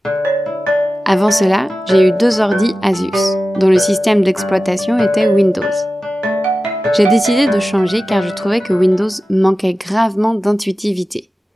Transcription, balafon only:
\new Staff \with { instrumentName = "Balafon" } { \time 12/8 \key d \major \tempo 4. = 97 r8 cis''4 d''4 r8 d''4. cis''4. | b'4. g'4. b'4 r2 | r8 cis''4 d''4. d''8 fis''8 e''8 d''8 fis''8 e''8 | d''1~ d''4 r4 | }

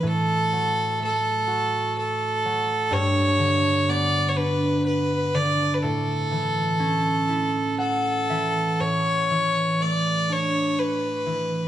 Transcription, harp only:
<<
  \new Staff \with { instrumentName = "Harp" } { \time 3/4 \key a \mixolydian \tempo 4 = 62 r2. | r2. | r2 fis''8 e''8 | r2. | }
  \new Staff \with { instrumentName = "Harp" } { \clef bass \time 3/4 \key a \mixolydian a,8 fis8 a8 fis'4 fis8 | g,8 d8 b8 d'4 d8 | a,8 e8 cis'8 e'4 e8 | a,8 e8 a8 d'4 e8 | }
>>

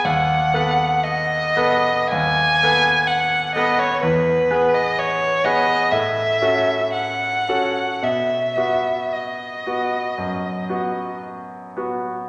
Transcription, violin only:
\new Staff \with { instrumentName = "Violin" } { \time 4/4 \key b \mixolydian \tempo 4 = 58 fis''4 dis''4 gis''4 fis''8 dis''16 cis''16 | b'8. dis''16 cis''8 dis''8 e''4 fis''4 | e''4 dis''2 r4 | }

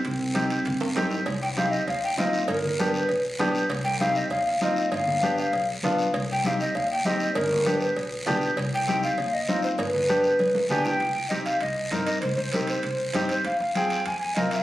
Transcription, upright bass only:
\new Staff \with { instrumentName = "Upright bass" } { \clef bass \time 4/4 \key c \minor \tempo 4 = 197 c,2 g,4 g,4 | c,2 ees,4 ees,4 | g,,2 b,,4 b,,4 | c,2 ees,4 ees,4 |
g,,2 b,,4 b,,4 | c,2 ees,4 ees,4 | g,,2 b,,4 b,,4 | c,2 ees,4 ees,4 |
g,,2 b,,4 b,,4 | c,16 r16 c,4. c,4 g,4 | c,16 r16 c,4. c,4 g,4 | f,16 r16 f,4. f,4 c,4 | }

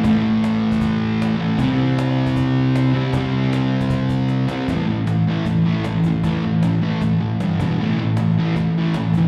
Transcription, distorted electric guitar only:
\new Staff \with { instrumentName = "Distorted electric guitar" } { \clef bass \time 4/4 \key a \minor \tempo 4 = 155 <a, e a>2.~ <a, e a>8 <a, e a>8 | <c g c'>2.~ <c g c'>8 <c g c'>8 | <c g c'>2.~ <c g c'>8 <c g c'>8 | <a, e a>8 <a, e>8 <a, e>8 <a, e a>8 <a, e>8 <a, e a>8 <a, e>8 <a, e>8 |
<a, e a>8 <a, e>8 <a, e>8 <a, e a>8 <a, e>8 <a, e>8 <g, d g>8 <e, b, e>8 | <a, e a>8 <a, e>8 <a, e>8 <a, e a>8 <a, e>8 <a, e a>8 <a, e>8 <a, e>8 | }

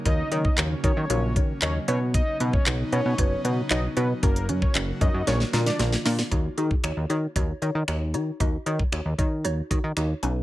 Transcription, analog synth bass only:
\new Staff \with { instrumentName = "Analog synth bass" } { \clef bass \time 4/4 \key ees \minor \tempo 4 = 115 ees,8 ees8 ees,8 ees16 ees16 bes,,8 ees8 ees,8 b,8~ | b,8 b,8 b,,8 b,16 b,16 fis,,8 b,8 b,,8 b,8 | ges,,8 ges,8 ges,,8 ges,16 ges,16 bes,,8 bes,8 bes,,8 bes,8 | ees,8 ees8 ees,16 ees,16 ees8 ees,8 ees16 ees16 ees,8 ees8 |
ees,8 ees8 ees,16 ees,16 ees8 ees,8 ees16 ees16 ees,8 b,,8 | }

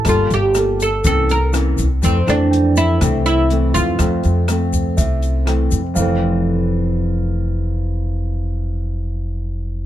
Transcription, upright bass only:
\new Staff \with { instrumentName = "Upright bass" } { \clef bass \time 4/4 \key f \major \tempo 4 = 122 g,,8 g,,4. c,4. c,8 | f,8 f,4. c,4. f,8 | f,8 f,4. c,4. f,8 | f,,1~ |
f,,1 | }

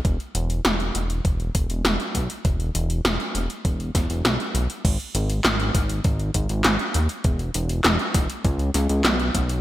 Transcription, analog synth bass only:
\new Staff \with { instrumentName = "Analog synth bass" } { \clef bass \time 4/4 \key e \lydian \tempo 4 = 100 e,,16 r16 e,,8 e,,8 e,,8 e,,8 e,,16 e,,16 e,,16 r16 b,,16 r16 | e,,8 e,,8 e,,16 r16 e,,16 r16 e,,8 e,,16 e,,16 b,,16 r16 b,,16 r16 | gis,,16 r16 gis,,8 gis,,8 gis,,8 gis,,8 gis,,16 gis,,16 gis,,16 r16 dis,16 r16 | e,,8 e,,8 e,,16 r16 e,,16 r16 cis,8 cis,16 cis,16 b,,8 b,,8 | }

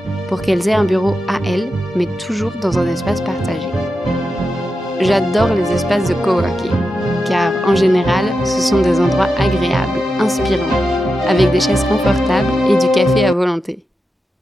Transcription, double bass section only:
\new Staff \with { instrumentName = "Double bass section" } { \clef bass \time 4/4 \key f \dorian \tempo 4 = 90 g,,8 g,,8 g,,8 g,,8 g,,8 g,,8 g,,8 g,,8 | f,,8 f,,8 f,,8 f,,8 f,,8 f,,8 r8 f,,8 | f,,8 f,,8 f,,8 f,,8 f,,8 f,,8 r8 f,,8 | c,8 c,8 c,8 c,8 c,8 c,8 r8 c,8 |
c,8 c,8 c,8 c,8 c,8 c,8 r8 c,8 | }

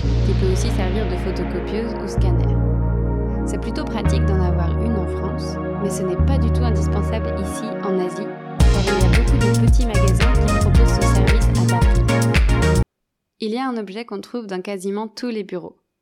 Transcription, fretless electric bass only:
\new Staff \with { instrumentName = "Fretless electric bass" } { \clef bass \time 4/4 \key bes \minor \tempo 4 = 112 bes,,1 | bes,,2.~ bes,,8 ees,8~ | ees,2.~ ees,8 ees,8~ | ees,2 r2 |
bes,,8 r16 bes,,16 r16 bes,,16 bes,8. r16 bes,,8 r16 des,16 ges,,16 f,,16 | bes,,8 bes,,8 r16 bes,,16 bes,8 r16 bes,,16 bes,8 r16 bes,,16 ees,16 bes,,16 | }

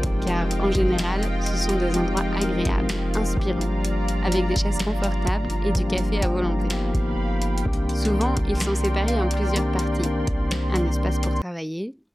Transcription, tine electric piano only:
\new Staff \with { instrumentName = "Tine electric piano" } { \time 4/4 \key c \minor \tempo 4 = 63 << { bes'16 r2. r8. | r1 | r1 | } \\ { <f aes c' ees' g'>4.~ <f aes c' ees' g'>16 r16 <f aes c' ees' g'>8 <f aes c' ees' bes'>4 <f g bes d' g'>8~ | <f g bes d' g'>4~ <f g bes d' g'>16 r8. <f g bes d' g'>8 <f g bes d' g'>8 <f ais b dis' g'>4 | <d ees bes c' d' g'>4.~ <d ees bes c' d' g'>16 r16 <ees bes c' d' g'>8 <ees bes c' d' bes'>4. | } >> }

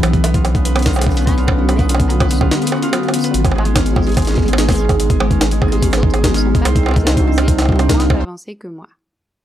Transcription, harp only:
\new Staff \with { instrumentName = "Harp" } { \time 4/4 \key gis \dorian \tempo 4 = 145 b16 b'16 b16 eis'16 r16 b16 b'16 b16 eis'16 r16 b16 b'16 b16 eis'16 r16 b16 | b'16 b16 eis'16 r16 b16 b'16 b16 eis'16 r16 b16 fis'16 eis'16 b16 r16 b16 b'16 | r16 gis16 gis'16 gis16 cis'16 r16 gis16 gis'16 gis16 cis'16 r16 gis16 gis'16 gis16 cis'16 r16 | gis16 gis'16 gis16 cis'16 r16 gis16 gis'16 gis16 cis'16 r16 gis16 gis'16 gis16 cis'16 r16 gis16 |
c''16 c'16 eis'16 r16 c'16 c''16 c'16 eis'16 r16 c'16 c''16 c'16 eis'16 r16 c'16 c''16 | }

